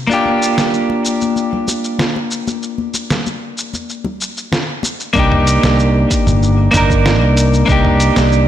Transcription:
0.07 A#3 D4, muted conga, shaker
0.12 F4 G4
0.26 high conga
0.42 shaker
0.58 snare, muted conga, low conga, shaker
0.74 shaker
0.90 muted conga
1.05 shaker
1.21 high conga, shaker
1.36 muted conga, shaker
1.53 low conga
1.68 muted conga, shaker
1.84 shaker
1.99 snare, high conga, shaker
2.16 muted conga
2.31 shaker
2.48 muted conga, shaker
2.63 shaker
2.78 high conga
2.94 muted conga, shaker
3.10 snare, low conga, shaker
3.26 muted conga, shaker
3.58 shaker
3.74 muted conga, high conga, shaker
3.90 shaker
4.04 muted conga, low conga
4.21 shaker
4.37 shaker
4.52 snare, muted conga, high conga, shaker
4.83 muted conga, shaker
5.00 shaker
5.13 C2 A#3 D4, kick, shaker
5.18 D#4 G4
5.32 mid tom
5.47 closed hi-hat, shaker
5.63 C2, snare, shaker
5.79 shaker
6.11 kick, closed hi-hat, shaker
6.27 G1, mid tom, shaker
6.43 shaker
6.71 G1 A#3 D4 D#4, kick, closed hi-hat, mid tom, shaker
6.77 A#4
6.90 kick, shaker
7.06 snare, shaker
7.22 C2
7.37 closed hi-hat, shaker
7.54 shaker
7.66 C2 A#3 D4 D#4, kick, shaker
7.72 G4
7.85 mid tom
8.00 closed hi-hat, shaker
8.16 C2, snare, shaker
8.32 shaker

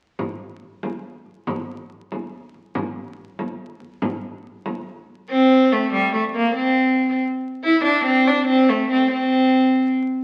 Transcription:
0.19 frame drum
0.62 frame drum
0.83 frame drum
1.25 frame drum
1.47 frame drum
1.90 frame drum
2.12 frame drum
2.55 frame drum
2.75 frame drum
3.18 frame drum
3.39 frame drum
3.81 frame drum
4.02 frame drum
4.66 frame drum
4.87 frame drum
5.31 C4
5.72 A3
5.93 G3
6.14 A3
6.35 A#3
6.55 C4
7.64 E4
7.84 D4
8.05 C4
8.27 D4
8.48 C4
8.69 A3
8.92 C4
9.12 C4

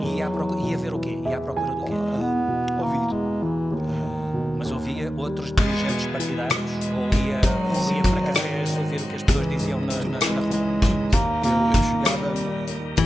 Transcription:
0.02 E2 F#3
0.33 E3
0.63 B2
0.94 E3
1.25 E2 E5
1.56 E3 G#5
1.87 E2 G#3
2.17 E3 B3
2.48 B2
2.79 E3 A#3
3.11 E2 G#3
3.41 E3
3.72 D#2 D#3
4.03 D#3
4.34 B2
4.65 D#2
4.96 D#3
5.26 G3
5.58 E2 E3 G#3 B3, kick, crash
5.88 B2, closed hi-hat
6.19 E3, closed hi-hat
6.50 B2 G#3, cross-stick, closed hi-hat
6.81 closed hi-hat
7.12 kick, closed hi-hat
7.42 G#2 D#3 F#3 C4, kick, closed hi-hat
7.73 D#3, closed hi-hat
8.04 F#3, kick, cross-stick, closed hi-hat
8.35 D#3, cross-stick, closed hi-hat
8.66 closed hi-hat
8.98 closed hi-hat
9.28 C#2 C#3 E3 D#4, kick, closed hi-hat
9.59 G#2, closed hi-hat
9.90 C#3, closed hi-hat
10.21 E3 G#3, cross-stick, closed hi-hat
10.51 G#3, closed hi-hat
10.82 kick, closed hi-hat
11.12 D#2 D#3 G3 A#3, kick, closed hi-hat
11.43 A#2 A#3, closed hi-hat
11.74 D#3, kick, cross-stick, closed hi-hat
12.05 G3, cross-stick, closed hi-hat
12.36 closed hi-hat
12.67 closed hi-hat
12.97 E2 E3 G#3 B3, kick, closed hi-hat

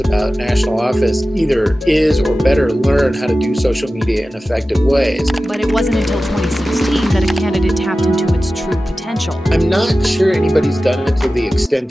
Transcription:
0.04 F#1 A3 F#4 G#4, kick, shaker
0.19 shaker
0.34 shaker
0.48 A1 A3 F#4 G#4, kick, shaker
0.63 cross-stick, shaker
0.78 shaker
0.92 C#2 A3 F#4 G#4, shaker
1.07 shaker
1.22 F#1, shaker
1.37 shaker
1.52 shaker
1.66 G#1, kick, cross-stick, shaker
1.81 A4 C#5, shaker
1.96 shaker
2.10 F#1 A3 F#4 G#4 B4, kick, shaker
2.25 E4 G#4, cross-stick, shaker
2.39 D2 A3 D4 F#4, kick, shaker
2.54 shaker
2.69 shaker
2.84 E2 A3 D4 F#4, kick, shaker
2.99 cross-stick, shaker
3.13 shaker
3.28 D2 A3 D4 F#4, shaker
3.43 shaker
3.58 kick, shaker
3.72 shaker
3.87 shaker
4.01 kick, cross-stick, shaker
4.16 shaker
4.31 shaker
4.46 C#2, shaker
4.61 shaker
4.75 B1 B3 D4 A4, kick, shaker
4.90 shaker
5.05 closed hi-hat, shaker
5.19 D2 B3 D4 A4, kick, shaker
5.34 cross-stick, shaker
5.49 shaker
5.63 F#1 B3 D4 F#4 A4, cross-stick, closed hi-hat, shaker
5.78 G#4 B4, shaker
5.93 B1 A4 C#5, snare, shaker
6.00 snare
6.07 B4 D5, snare, shaker
6.15 snare
6.22 G#4 B4, snare, closed hi-hat, shaker
6.29 snare
6.37 C#2 F#4 A4, snare, shaker
6.44 snare
6.52 snare, shaker
6.59 snare
6.66 B3 D4 A4, snare, shaker
6.74 snare
6.81 B1, snare, closed hi-hat, shaker
6.88 snare
6.96 snare, shaker
7.03 snare
7.10 E2 E3 G#3 E4 F#4 G#4 B4, kick, crash, shaker
7.25 shaker
7.40 closed hi-hat, shaker
7.54 D2 G#3 E4 F#4, kick, shaker
7.69 cross-stick, shaker
7.84 shaker
7.98 E2 G#3 E4 F#4, closed hi-hat, shaker
8.13 shaker
8.28 E2, kick, shaker
8.43 shaker
8.58 closed hi-hat, shaker
8.72 kick, cross-stick, shaker
8.87 shaker
9.02 shaker
9.16 E2, closed hi-hat, shaker
9.31 shaker
9.45 F#2 A3 F#4 G#4, kick, shaker
9.60 shaker
9.75 closed hi-hat, shaker
9.90 F#2 A3 F#4 G#4, kick, shaker
10.05 cross-stick, shaker
10.19 shaker
10.34 E2 A3 F#4 G#4, closed hi-hat, shaker
10.49 shaker
10.63 F#2, shaker
10.78 shaker
10.93 closed hi-hat, shaker
11.07 B1, kick, cross-stick, shaker
11.22 clap, shaker
11.37 shaker
11.51 C#2 A3 F#4 G#4, kick, closed hi-hat, shaker

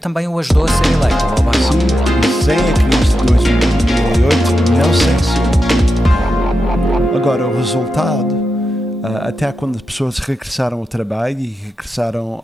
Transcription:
0.50 F1 G#3 C4 F4 C5, kick, closed hi-hat
0.63 F4
0.68 F1 G#3 F4 C5, snare, closed hi-hat, shaker
0.85 snare, closed hi-hat
0.92 G#4, closed hi-hat, shaker
1.02 D#1, kick, closed hi-hat, shaker
1.11 G#3 F4 C5 F5, snare, closed hi-hat
1.20 closed hi-hat
1.28 shaker
1.37 C2, kick, closed hi-hat, shaker
1.54 snare, closed hi-hat
1.63 closed hi-hat
1.72 closed hi-hat, shaker
1.80 snare, closed hi-hat
1.89 closed hi-hat
1.98 shaker
2.06 G#3 F4 C5, snare, closed hi-hat, shaker
2.24 snare, closed hi-hat
2.32 closed hi-hat, shaker
2.41 kick, closed hi-hat, shaker
2.50 G#3 F4 C5, closed hi-hat
2.58 D#1, snare, closed hi-hat
2.67 snare, shaker
2.76 G#1, kick, closed hi-hat, shaker
2.93 snare, closed hi-hat
3.02 kick, snare, closed hi-hat, shaker
3.10 closed hi-hat, shaker
3.19 closed hi-hat
3.28 A#1 A#3 C#4 C#5, kick, closed hi-hat
3.45 A#1 C#4 A#4 F5, snare, closed hi-hat, shaker
3.62 snare, closed hi-hat
3.71 closed hi-hat, shaker
3.80 G#1, kick, closed hi-hat, shaker
3.88 C#4 A#4 F5, snare, closed hi-hat
3.97 closed hi-hat
4.06 shaker
4.14 F2, kick, closed hi-hat, shaker
4.32 snare, closed hi-hat
4.40 closed hi-hat
4.49 closed hi-hat, shaker
4.58 snare, closed hi-hat
4.66 closed hi-hat
4.75 shaker
4.84 C#4 A#4 F5, snare, closed hi-hat, shaker
5.01 C2, snare, closed hi-hat
5.10 closed hi-hat, shaker
5.18 A#1, kick, closed hi-hat, shaker
5.27 C#4 A#4 F5, closed hi-hat
5.36 snare, closed hi-hat
5.44 snare, shaker
5.53 kick, closed hi-hat, shaker
5.62 C#4 A#4 F5
5.70 snare, closed hi-hat
5.79 kick, snare, closed hi-hat, shaker
5.88 closed hi-hat, shaker
5.97 closed hi-hat
6.05 F1 G#3 C4 F4 C5, kick, floor tom
6.10 F4
6.16 G#4
6.21 F5

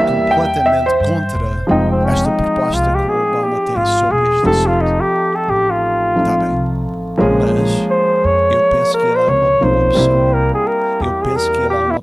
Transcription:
Already playing: E2 E3 G3 A#3 E5
0.31 G5
0.66 E5
0.86 C5
1.00 G2
1.35 E1
1.67 F1 F3 G#3 C4 D#4 G5
1.91 C4
2.05 C#4
2.25 D#4
2.72 C2 F4
2.95 G4
3.08 G#4
3.43 G4
3.76 G#1 F4
4.10 E1 G#4
4.43 F1 F3 G#3 C4 D#4 G4 A4
4.50 A3
4.67 F4
4.81 D#4
5.01 G4
5.36 A4
5.48 A1 G4
5.70 F4
6.15 F3 A3 C4 D#4 F4
6.52 C2
6.86 A1
7.18 A#1 F3 G#3 A#3 C#4
7.22 G#4
7.90 C5
8.24 F2 C#5
8.94 A#4
9.15 C5
9.28 C#2 C#5
9.61 B1 F3 A#3 C4 C#4 D#4 C5
9.95 C2 G3 A#3 C4 E4 G4
10.33 A#4
10.54 G#4
10.67 A#4
11.00 E2 G4
11.22 G#4
11.36 A#4
11.70 G4
11.91 E4

